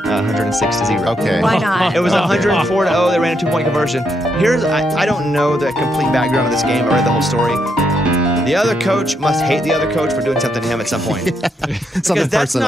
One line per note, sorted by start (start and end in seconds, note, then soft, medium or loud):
0.04 0.29 G#2 medium
0.04 0.21 C4 medium
0.33 0.49 G#3 soft
0.33 0.50 C4 medium
0.33 0.50 D#4 soft
0.33 0.51 G#4 medium
0.33 0.51 C5 medium
0.33 0.52 F5 medium
0.52 0.62 G5 medium
0.61 0.86 A#2 medium
0.61 0.79 D4 medium
0.61 0.80 D5 medium
0.61 0.79 F5 medium
0.61 0.80 A#5 medium
0.81 0.91 G#5 loud
0.89 1.06 F3 soft
0.89 1.06 A#3 medium
0.89 1.06 D4 medium
0.89 1.08 G5 medium
1.06 1.18 F5 medium
1.17 1.43 D#3 medium
1.17 2.01 G4 medium
1.17 2.01 A#4 medium
1.17 2.04 D#5 medium
1.46 1.62 G3 soft
1.46 1.63 A#3 soft
1.46 1.63 D#4 soft
1.74 2.00 A#2 medium
2.03 2.19 G3 soft
2.03 2.19 A#3 soft
2.03 2.20 D#4 soft
2.31 2.57 A#2 medium
2.31 2.51 A#4 medium
2.50 2.81 D5 medium
2.62 2.78 F3 soft
2.62 2.78 A#3 soft
2.62 2.78 F4 soft
2.80 3.09 D#5 medium
2.89 3.15 A2 medium
3.07 3.37 G5 medium
3.18 3.34 F3 soft
3.18 3.34 C4 medium
3.18 3.34 F4 medium
3.36 3.47 F5 medium
3.46 3.72 A#2 medium
3.46 3.66 D#5 loud
3.65 3.76 D5 medium
3.78 3.94 F3 soft
3.78 3.94 A#3 soft
3.78 3.94 F4 soft
3.78 3.94 F5 medium
3.96 4.06 F5 medium
4.05 4.30 F2 medium
4.05 4.24 D#5 medium
4.25 4.35 D5 medium
4.33 4.57 E2 medium
4.33 4.57 E3 medium
4.33 4.52 C5 medium
4.53 4.63 A#4 medium
4.64 4.88 D#3 medium
4.64 4.82 D#5 loud
4.80 5.10 G5 medium
4.91 5.07 G3 soft
4.91 5.08 A#3 soft
4.91 5.08 D#4 soft
5.09 5.38 G#5 medium
5.19 5.44 D3 medium
5.37 5.67 C6 loud
5.48 5.64 F3 soft
5.48 5.64 A#3 soft
5.48 5.64 F4 medium
5.66 5.77 A#5 medium
5.76 6.00 D#3 medium
5.76 6.01 G4 medium
5.76 5.95 A5 loud
5.94 6.06 G5 loud
6.04 6.28 C3 medium
6.04 6.29 D#4 medium
6.04 6.21 A#5 loud
6.22 6.34 A#5 loud
6.34 6.58 A#2 loud
6.34 6.59 D4 loud
6.34 6.53 A5 loud
6.53 6.64 G5 loud
6.63 6.87 A2 medium
6.63 6.88 C4 medium
6.63 6.82 F5 loud
6.80 6.92 D#5 medium
6.90 7.14 G1 loud
6.90 7.14 G2 loud
6.90 7.10 G5 loud
7.09 7.37 A#5 loud
7.19 7.43 G1 medium
7.19 7.43 G2 medium
7.39 7.49 A#5 loud
7.49 7.66 G3 medium
7.49 7.66 A#3 medium
7.49 7.66 D#4 medium
7.49 7.68 D6 loud
7.66 7.77 C6 medium
7.77 8.01 G1 loud
7.77 8.01 G2 loud
7.77 7.96 A#5 loud
7.96 8.25 A5 loud
8.05 8.31 F2 loud
8.25 9.11 F5 loud
8.36 8.52 A3 medium
8.36 8.52 C4 medium
8.36 8.52 D#4 medium
8.64 8.88 A#2 loud
8.92 9.08 G#3 medium
8.92 9.09 C4 medium
8.92 9.09 D4 medium
9.23 9.47 D#3 medium
9.23 9.41 G5 loud
9.41 9.51 F5 loud
9.51 9.67 G3 soft
9.51 9.67 A#3 medium
9.51 9.68 D#4 soft
9.51 9.69 D#5 loud
9.70 9.79 D5 loud
9.79 10.03 G#2 medium
9.79 9.97 D#5 medium
9.98 10.08 F5 medium
10.07 10.23 G#3 soft
10.07 10.23 C4 medium
10.07 10.23 D#4 medium
10.07 10.26 D#5 medium
10.25 10.36 C5 medium
10.36 10.60 A#2 medium
10.36 11.22 D5 medium
10.64 10.80 F3 soft
10.64 10.81 A#3 soft
10.91 11.17 F2 medium
11.21 11.37 F3 soft
11.21 11.37 A#3 soft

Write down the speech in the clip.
a 106 to zero. Okay. Why not? It was 104 to 0. They ran a two point conversion. Here's I, I don't know the complete background of this game. I read the whole story. The other coach must hate the other coach for doing something to him at some point. because Something that's personal.